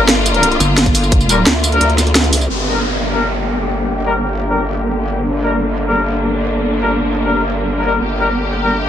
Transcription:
Already playing: G1 D3 A#3 F4
0.09 snare, closed hi-hat
0.26 closed hi-hat, tambourine
0.34 G3 D4 A#4, closed hi-hat
0.43 closed hi-hat
0.52 closed hi-hat
0.60 G1, closed hi-hat, tambourine
0.78 snare, closed hi-hat
0.86 kick, closed hi-hat
0.95 open hi-hat, tambourine
1.03 tambourine
1.12 kick, closed hi-hat
1.21 tambourine
1.29 G3 D4 A#4, closed hi-hat, tambourine
1.46 D2, snare, closed hi-hat
1.64 closed hi-hat, tambourine
1.72 G3 D4 A#4, closed hi-hat
1.81 D2, closed hi-hat
1.90 closed hi-hat
1.98 snare, closed hi-hat, tambourine
2.07 closed hi-hat
2.15 snare, closed hi-hat
2.24 closed hi-hat
2.29 C#2, open hi-hat, tambourine
2.41 tambourine
2.50 G1 D3 A#3 G4, downlifter
2.67 G3 D4 A#4
3.10 G3 D4 A#4
4.05 G3 D4 A#4
4.48 G3 D4 A#4
5.26 D4
5.43 G3 D4 A#4
5.86 G3 D4 A#4
6.81 G3 D4 A#4
7.24 G3 D4 A#4
7.76 G3 D4 A#4
7.84 G3 D4 A#4
8.02 G1 G4
8.19 G3 D4 A#4
8.62 G3 D4 A#4

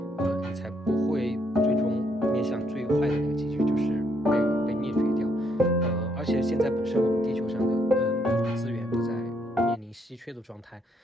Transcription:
Already playing: F3 C#4 F4 A#4 C5 C#5
0.18 F#2 C#5
0.86 A3 C#4 F#4
1.55 A3 C#4 F#4 D#5
2.22 A3 C#4 F#4 C#5
2.89 D2 A4
3.59 A3 D4 F4
4.25 A3 D4 F4 D5 A5 D6
4.31 F6
4.95 A3 D4 F4
5.60 F2 C5
6.27 A3 C4 F4
6.60 A#4
6.95 A3 C4 F4 A4
7.59 A3 C4 F4
7.91 C5
8.25 A#2 C#5
8.92 A#3 F4
9.57 A#3 F4 F5

